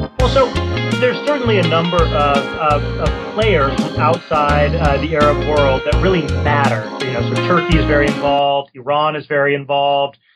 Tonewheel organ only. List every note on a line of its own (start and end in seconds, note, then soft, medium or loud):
0.19 0.90 G#3 medium
0.19 0.90 C4 medium
0.19 0.90 C#4 medium
0.19 0.91 F4 medium
1.11 1.81 G#3 medium
1.11 1.81 C4 medium
1.11 1.81 C#4 medium
1.11 1.81 F4 medium
1.99 2.57 G#3 medium
1.99 2.57 C4 medium
1.99 2.57 C#4 medium
1.99 2.57 G#4 medium
2.71 3.41 G#3 medium
2.71 3.41 C4 medium
2.71 3.42 C#4 medium
2.71 3.42 G4 medium
3.61 4.17 G#3 loud
3.61 4.17 C4 medium
3.61 4.17 C#4 medium
3.61 4.17 G4 loud
4.33 5.04 G#3 medium
4.33 5.04 C4 medium
4.33 5.04 C#4 medium
4.33 5.04 D#4 loud
5.20 5.78 G#3 medium
5.20 5.79 C4 medium
5.20 5.79 C#4 medium
5.20 5.79 F4 medium
5.92 6.63 G#3 medium
5.92 6.63 C4 medium
5.92 6.64 C#4 medium
5.92 6.64 F4 medium
6.84 7.54 G#3 medium
6.84 7.54 C4 medium
6.84 7.55 C#4 medium
6.84 7.55 F4 medium
7.71 8.29 G#3 medium
7.71 8.29 C4 medium
7.71 8.30 C#4 medium
7.71 8.30 G4 medium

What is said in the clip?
Well, so there's certainly a number of, of players from outside uh, the Arab world that really matter. You know, so Turkey is very involved, Iran is very involved,